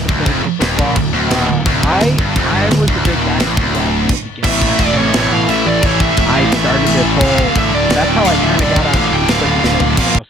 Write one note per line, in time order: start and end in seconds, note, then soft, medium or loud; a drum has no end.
0.08 0.25 D1 loud
0.08 0.26 D2 loud
0.08 kick loud
0.26 0.43 F1 medium
0.26 0.43 F2 loud
0.26 kick loud
0.26 crash medium
0.44 muted picked electric bass stroke soft
0.44 muted distorted electric guitar stroke medium
0.61 0.78 D#1 medium
0.61 0.78 D#2 loud
0.61 snare loud
0.61 crash medium
0.79 0.95 A#1 medium
0.79 0.96 A#2 loud
0.79 kick loud
0.96 1.13 D1 medium
0.96 1.11 D2 medium
0.96 kick medium
0.96 crash medium
1.14 1.30 D1 loud
1.14 1.31 D2 loud
1.30 1.47 D#1 loud
1.30 1.48 D#2 loud
1.30 snare loud
1.30 crash medium
1.49 1.65 D1 medium
1.49 1.63 D2 medium
1.66 1.82 D1 loud
1.66 1.83 D2 loud
1.66 kick loud
1.66 crash medium
1.83 2.00 F1 medium
1.83 2.01 F2 loud
1.83 kick loud
2.00 2.17 D1 medium
2.00 2.15 D2 medium
2.00 snare loud
2.00 crash medium
2.18 2.35 G1 loud
2.18 2.36 G2 loud
2.18 kick loud
2.36 2.52 F1 loud
2.36 2.53 F2 loud
2.36 kick loud
2.36 crash medium
2.52 2.69 G1 medium
2.52 2.71 G2 loud
2.70 2.87 D1 medium
2.70 2.85 D2 medium
2.70 snare loud
2.70 crash medium
2.88 3.04 D1 loud
2.88 3.04 D2 loud
2.88 kick loud
3.05 3.38 D#1 medium
3.05 3.39 D#2 loud
3.05 kick loud
3.05 crash medium
3.40 3.56 A1 loud
3.40 3.57 A2 loud
3.40 snare loud
3.40 crash medium
3.57 4.06 D1 medium
3.57 4.09 D2 loud
3.57 kick loud
3.75 crash medium
4.09 kick loud
4.09 crash loud
4.43 4.71 A1 loud
4.43 5.12 A2 loud
4.43 5.14 E3 loud
4.43 4.80 E5 loud
4.43 kick loud
4.43 crash loud
4.43 china medium
4.47 5.16 A3 loud
4.62 kick loud
4.79 4.92 E1 medium
4.79 4.97 D5 medium
4.79 kick medium
4.79 china medium
4.96 5.09 A1 medium
4.96 5.31 C#5 medium
5.12 5.27 A1 loud
5.12 5.81 A2 medium
5.12 5.82 E3 medium
5.12 snare loud
5.12 china medium
5.16 5.85 A3 medium
5.31 5.44 A1 medium
5.31 5.50 F5 loud
5.49 5.62 A1 loud
5.49 5.65 E5 medium
5.49 china medium
5.66 5.79 A1 loud
5.66 5.85 D5 loud
5.82 6.10 A1 loud
5.82 6.50 A2 loud
5.82 6.52 E3 loud
5.82 6.55 A3 loud
5.82 6.01 C#5 loud
5.82 kick loud
5.82 china medium
6.00 6.17 E5 medium
6.00 kick loud
6.17 6.31 E1 loud
6.17 6.35 E5 medium
6.17 kick medium
6.17 china medium
6.35 6.49 A1 medium
6.35 6.51 F5 loud
6.52 6.66 A1 loud
6.52 7.20 A2 medium
6.52 7.21 E3 medium
6.52 7.24 A3 medium
6.52 7.01 E5 loud
6.52 snare loud
6.52 china medium
6.70 6.83 A1 medium
6.86 7.01 A1 loud
6.86 china medium
7.04 7.17 A1 loud
7.20 7.48 D1 loud
7.20 7.88 D2 loud
7.20 7.90 A2 loud
7.20 7.54 F5 loud
7.20 kick loud
7.20 china medium
7.24 7.92 D3 loud
7.38 kick loud
7.56 7.69 A1 loud
7.56 7.74 E5 loud
7.56 kick medium
7.56 china medium
7.72 7.86 D1 medium
7.72 8.08 D5 loud
7.89 8.03 D1 loud
7.89 8.57 D2 medium
7.89 8.59 A2 medium
7.89 8.60 D3 medium
7.89 snare loud
7.89 china medium
8.07 8.21 D1 medium
8.07 8.26 G5 loud
8.25 8.38 D1 loud
8.25 8.43 F5 loud
8.25 china medium
8.42 8.55 D1 loud
8.42 8.60 E5 loud
8.58 8.86 D1 loud
8.58 9.26 D2 loud
8.58 9.28 A2 loud
8.58 9.29 D3 loud
8.58 8.78 D5 loud
8.58 kick loud
8.58 china medium
8.76 8.95 F5 loud
8.76 kick medium
8.94 9.07 A1 loud
8.94 9.13 F5 loud
8.94 kick medium
8.94 china medium
9.11 9.24 D1 medium
9.11 9.30 G5 loud
9.27 9.41 D1 medium
9.27 9.96 D2 medium
9.27 9.97 A2 medium
9.27 9.78 F5 loud
9.27 snare loud
9.27 china medium
9.31 9.98 D3 medium
9.45 9.59 D1 medium
9.64 9.77 D1 medium
9.64 snare medium
9.80 9.94 D1 medium
9.80 floor tom medium
9.97 10.19 A#1 loud
9.97 10.19 A#2 loud
9.97 10.19 F3 loud
9.97 10.19 A#3 loud
9.97 10.19 F5 loud
9.97 kick loud
9.97 crash loud
9.97 china medium
10.15 kick medium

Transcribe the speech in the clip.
some fantasy football. Uh, I I was a big dynasty guy from the beginning. That's kind of how I started this whole. That's how I kind of got on Twitter because you know